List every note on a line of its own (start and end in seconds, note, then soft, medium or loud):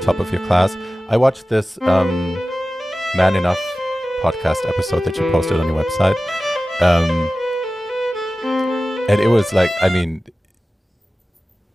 0.01 0.89 A3 medium
0.01 1.50 A4 medium
1.81 1.96 C4 loud
1.96 2.10 B4 medium
2.10 2.38 A4 medium
2.35 2.51 B4 medium
2.50 2.79 C5 medium
2.80 2.94 D5 medium
2.93 3.21 E5 loud
3.21 3.49 C5 medium
3.48 3.76 D5 medium
3.77 4.04 C5 medium
4.03 4.32 B4 medium
4.32 4.46 A4 medium
4.46 4.60 C5 medium
4.59 4.88 B4 medium
4.88 5.17 G4 medium
5.17 5.46 E3 medium
5.46 5.60 A4 medium
5.62 5.75 C5 medium
5.75 5.88 B4 medium
5.88 6.15 C5 medium
6.16 6.29 D5 medium
6.28 6.42 E5 loud
6.42 6.55 D5 medium
6.55 6.69 C5 medium
6.69 6.82 E5 medium
6.81 7.09 D5 loud
7.09 7.36 C5 medium
7.36 7.62 B4 medium
7.63 7.89 A4 medium
7.89 8.16 B4 loud
8.15 8.42 A4 medium
8.43 8.69 C4 loud
8.69 8.97 A4 medium
8.97 9.11 B4 medium
9.10 9.37 C5 medium
9.40 9.53 D5 medium
9.51 9.79 E5 loud
9.78 10.03 F5 loud